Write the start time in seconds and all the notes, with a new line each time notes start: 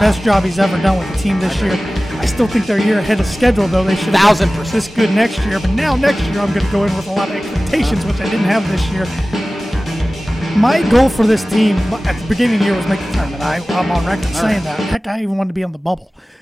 0.05 B1, kick, closed hi-hat
0.32 A1, kick, closed hi-hat
0.45 closed hi-hat
0.61 muted slap bass stroke, snare
0.74 E2
0.87 kick, closed hi-hat
1.01 D2, closed hi-hat
1.14 kick, closed hi-hat
1.29 D2
1.41 B1, closed hi-hat
1.54 B1, kick, snare, closed hi-hat
1.69 B2, snare
1.84 B1
1.95 kick, snare, closed hi-hat
2.09 D#2, closed hi-hat
2.22 E2, kick, closed hi-hat
2.37 closed hi-hat
2.49 E2, closed hi-hat
2.63 closed hi-hat
2.78 snare
3.05 muted slap bass stroke, closed hi-hat
3.18 F#2, kick, closed hi-hat
3.31 closed hi-hat
3.45 muted slap bass stroke, kick, closed hi-hat
3.59 E2, closed hi-hat
3.73 kick, snare, closed hi-hat
3.88 snare
4.00 E3, closed hi-hat
4.14 closed hi-hat
4.28 D#2, closed hi-hat
4.41 E2, kick, closed hi-hat
4.56 closed hi-hat
4.68 E2, closed hi-hat
4.83 closed hi-hat
4.98 snare
5.11 closed hi-hat
5.24 muted slap bass stroke, closed hi-hat
5.37 G2, kick, closed hi-hat
5.51 closed hi-hat
5.65 muted slap bass stroke, kick
5.78 E2, closed hi-hat
5.92 kick, snare, closed hi-hat
6.07 snare
6.19 E3, kick, closed hi-hat
6.33 closed hi-hat
6.46 D#2, closed hi-hat
6.60 E2, kick, closed hi-hat
6.87 E2, closed hi-hat
7.01 closed hi-hat
7.17 snare
7.42 muted slap bass stroke, closed hi-hat
7.56 F#2, kick, closed hi-hat
7.69 closed hi-hat
7.82 muted slap bass stroke, kick, closed hi-hat
7.96 E2, closed hi-hat
8.10 kick, snare, closed hi-hat
8.24 snare
8.36 E3, closed hi-hat
8.51 snare, closed hi-hat
8.65 D#2, closed hi-hat
8.77 E2, kick, closed hi-hat
9.05 E2, closed hi-hat
9.18 kick, closed hi-hat
9.33 snare
9.46 closed hi-hat
9.59 muted slap bass stroke, closed hi-hat
9.72 G2, kick, closed hi-hat
9.86 E3, closed hi-hat
10.00 E2, kick
10.13 closed hi-hat
10.27 E2, kick, snare, closed hi-hat
10.41 E3, snare
10.55 E2
10.70 snare
10.82 A#1, snare
10.95 B1, kick, closed hi-hat
11.23 closed hi-hat
11.36 F#2, closed hi-hat
11.52 snare
11.64 muted slap bass stroke, closed hi-hat
11.77 F#2, kick, closed hi-hat
11.91 closed hi-hat
12.05 B2, kick, closed hi-hat
12.18 closed hi-hat
12.31 muted slap bass stroke, closed hi-hat
12.44 B2, snare, closed hi-hat
12.60 snare
12.73 B1
12.86 A1, snare, open hi-hat
13.00 A#1, closed hi-hat
13.14 B1, kick, closed hi-hat
13.40 A1, closed hi-hat
13.54 closed hi-hat
13.69 muted slap bass stroke, snare
13.82 D2
13.95 kick, closed hi-hat
14.09 B1, closed hi-hat
14.23 kick, closed hi-hat
14.36 muted slap bass stroke, closed hi-hat
14.49 B1, closed hi-hat
14.63 snare, closed hi-hat
14.79 snare
14.90 A1, kick, closed hi-hat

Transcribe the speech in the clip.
Best job he's ever done with the team this agree. year. I still think they're a year ahead of schedule though. They should have Thousand been percent. this good next year. But now next year, I'm going to go in with a lot of expectations, uh-huh. which I didn't have this year. my goal for this team at the beginning of the year was make the tournament. I, I'm on record All saying right. that. Heck, I even wanted to be on the bubble.